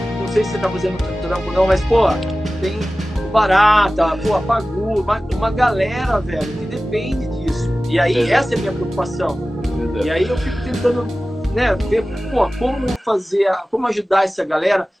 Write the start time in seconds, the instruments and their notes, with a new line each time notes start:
Already playing: fingered electric bass A#1, tine electric piano D#3 A#3 D#4 G4 A#4 D#5 F5, tonewheel organ D#3 G3 A#3 G4, string section D#4 G4 A#4
0.27 ride bell
0.64 ride bell
0.99 fingered electric bass G#1, tine electric piano G#2 C4 D#4 G#4 A#4 D#5, tonewheel organ G#3 C4 G#4, string section C4 D#4 G#4, kick, ride bell
1.08 tine electric piano C5
1.35 ride bell
1.72 fingered electric bass C2, kick, snare, ride bell
2.07 fingered electric bass D#2, tine electric piano C4 D#4 G#4 B4 D#5, snare
2.15 tine electric piano C5
2.45 snare
2.63 snare
2.81 snare
2.99 snare
3.14 fingered electric bass G#1, tine electric piano G#2 C4 D#4 G#4 C5, tonewheel organ D#3 G#3 C4, french horn section G#3 C4 D#4 G#4, kick, closed hi-hat
3.49 tonewheel organ C4, closed hi-hat
3.78 tonewheel organ D4
3.85 tonewheel organ D#4, closed hi-hat
4.19 tonewheel organ D#3 G#3 C4 A#4
4.23 fingered electric bass C2, tine electric piano C4 D#4 G#4 A#4, snare, closed hi-hat
4.57 tonewheel organ G#4, closed hi-hat
4.92 tonewheel organ F4
4.96 fingered electric bass E1, closed hi-hat
5.23 tonewheel organ F4
5.30 fingered electric bass F1, tonewheel organ D#3 G3 A3 D#4, french horn section A3 F4, tine electric piano C4 D#4 F4 A4, kick, closed hi-hat
5.68 closed hi-hat
6.04 kick, snare, closed hi-hat
6.40 fingered electric bass A1, snare, closed hi-hat
6.58 tine electric piano C4 A4
6.76 tine electric piano D#4 C5, closed hi-hat
6.94 tine electric piano G4 D#5
7.12 fingered electric bass A1, tine electric piano D#4 C5, kick, closed hi-hat
7.31 tine electric piano C4 A4
7.47 fingered electric bass A#1, tine electric piano A#2 A#3 D4 F4 A#4, tonewheel organ D3 F3 A#3, french horn section F3 A#3 D4, kick, closed hi-hat
7.84 closed hi-hat
8.20 tonewheel organ F4, closed hi-hat
8.39 tonewheel organ A#4
8.55 fingered electric bass D2, tine electric piano A#3 D4 F4 G4, tonewheel organ G#4, snare, closed hi-hat
8.75 tonewheel organ A#4
8.92 tonewheel organ G#4, closed hi-hat
9.13 tonewheel organ A#4
9.28 fingered electric bass D2, tonewheel organ D3 F3 A#3 F4, closed hi-hat
9.46 tonewheel organ G#4
9.62 fingered electric bass D#2, tonewheel organ D#3 G3 A#3 G4, french horn section D#3 G3 A#3 D#4, tine electric piano D#3 A#3 D#4 F#4 A#4, kick, closed hi-hat
9.71 tine electric piano G4
9.81 tonewheel organ A#4
9.99 tonewheel organ D#4, closed hi-hat
10.18 tonewheel organ F4
10.36 tonewheel organ D#4, kick, snare, closed hi-hat
10.55 tonewheel organ F4
10.71 fingered electric bass G2, tine electric piano A#3 D#4 G4 A#4, tonewheel organ D#4, snare, closed hi-hat
10.90 tonewheel organ G4
11.08 tonewheel organ F4, closed hi-hat
11.28 tonewheel organ D#4
11.44 fingered electric bass G1, tonewheel organ G4, kick, closed hi-hat
11.63 tonewheel organ D#4
11.79 fingered electric bass G#1, tine electric piano G#2 G#3 B3 D#4 G#4, tonewheel organ D#3 G#3 C4, french horn section G#3 C4, kick, closed hi-hat
11.86 tine electric piano C4
11.98 tonewheel organ F4
12.16 tonewheel organ D#4, closed hi-hat
12.35 tonewheel organ F4
12.47 tonewheel organ F4
12.52 tonewheel organ D#4, closed hi-hat
12.70 tonewheel organ C5
12.86 fingered electric bass C2, tonewheel organ D#3 G#3 C4 G#4, tine electric piano G#3 C4 D#4 E4, snare, closed hi-hat